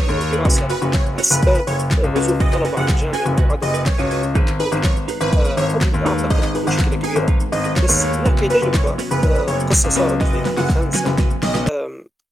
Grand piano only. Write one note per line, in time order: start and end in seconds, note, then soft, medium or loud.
0.09 0.45 D#2 loud
0.45 0.70 F#1 loud
0.82 1.14 F#1 medium
1.31 1.55 F#1 medium
1.67 1.92 F#1 medium
2.04 2.40 C#2 loud
2.40 2.65 F#1 loud
2.77 3.09 F#1 medium
3.26 3.50 F#1 medium
3.62 3.87 F#1 medium
3.99 4.35 C#2 loud
4.35 4.60 G#1 loud
4.72 5.05 G#1 medium
5.21 5.45 G#1 medium
5.57 5.82 G#1 loud
5.94 6.30 D#2 loud
6.31 6.55 G#1 loud
6.67 7.00 G#1 medium
7.16 7.40 G#1 medium
7.52 7.77 G#1 medium
7.89 8.26 D#2 loud
8.26 8.50 F#1 loud
8.62 8.95 F#1 medium
9.11 9.35 F#1 medium
9.47 9.72 F#1 medium
9.84 10.21 C#2 loud
10.57 10.90 F#1 medium
11.06 11.30 F#1 medium
11.43 11.65 B1 medium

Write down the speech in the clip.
يديروا دراسة أسباب عزوف الطلبة عن الجامعة وعدم الحضور. آه هذه أعتقد مشكلة كبيرة. بس بنحكي تجربة آه قصة صارت في كلية الهندسة. آه